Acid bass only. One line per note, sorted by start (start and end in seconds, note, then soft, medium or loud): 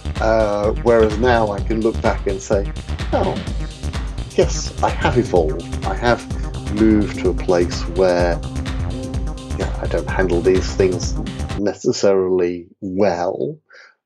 0.05 0.11 D2 loud
0.16 0.23 C2 medium
0.40 0.44 A#1 loud
0.63 0.70 C2 medium
0.76 0.82 D#3 medium
0.87 0.91 C2 medium
1.00 1.06 D2 loud
1.23 1.36 F2 loud
1.34 1.49 C3 medium
1.47 1.53 D#2 medium
1.58 1.62 C2 loud
1.71 1.77 D#3 medium
1.94 2.00 D2 loud
2.05 2.12 C2 medium
2.29 2.33 A#1 loud
2.52 2.59 C2 medium
2.65 2.71 D#3 medium
2.76 2.80 C2 medium
2.89 2.95 D2 loud
3.12 3.25 F2 loud
3.23 3.38 C3 medium
3.36 3.42 D#2 medium
3.47 3.51 C2 loud
3.60 3.66 D#3 medium
3.83 3.89 D2 loud
3.94 4.01 C2 medium
4.18 4.22 A#1 loud
4.41 4.48 C2 medium
4.54 4.60 D#3 medium
4.65 4.69 C2 medium
4.78 4.84 D2 loud
5.01 5.14 F2 loud
5.12 5.26 C3 medium
5.25 5.31 D#2 medium
5.36 5.40 C2 loud
5.49 5.55 D#3 medium
5.72 5.78 D2 loud
5.83 5.90 C2 medium
6.07 6.11 A#1 loud
6.30 6.37 C2 medium
6.43 6.49 D#3 medium
6.54 6.58 C2 medium
6.67 6.73 D2 loud
6.90 7.03 F2 loud
7.01 7.15 C3 medium
7.14 7.20 D#2 medium
7.25 7.29 C2 loud
7.38 7.44 D#3 medium
7.61 7.67 D2 loud
7.72 7.79 C2 medium
7.96 8.00 A#1 loud
8.19 8.26 C2 medium
8.32 8.38 D#3 medium
8.43 8.47 C2 medium
8.56 8.62 D2 loud
8.79 8.92 F2 loud
8.90 9.04 C3 medium
9.03 9.09 D#2 medium
9.14 9.18 C2 loud
9.27 9.33 D#3 medium
9.50 9.56 D2 loud
9.61 9.68 C2 medium
9.85 9.89 A#1 loud
10.08 10.15 C2 medium
10.21 10.27 D#3 medium
10.32 10.39 A#1 loud
10.45 10.51 C2 medium
10.56 10.63 D#2 loud
10.68 10.74 C2 medium
10.79 10.86 G2 loud
10.92 10.98 A#2 medium
11.03 11.07 C2 loud
11.16 11.22 D#3 medium
11.39 11.45 D2 loud
11.50 11.57 C2 medium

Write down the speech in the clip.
Uh, whereas now I can look back and say, oh, yes, I have evolved. I have moved to a place where yeah, I don't handle these things necessarily well,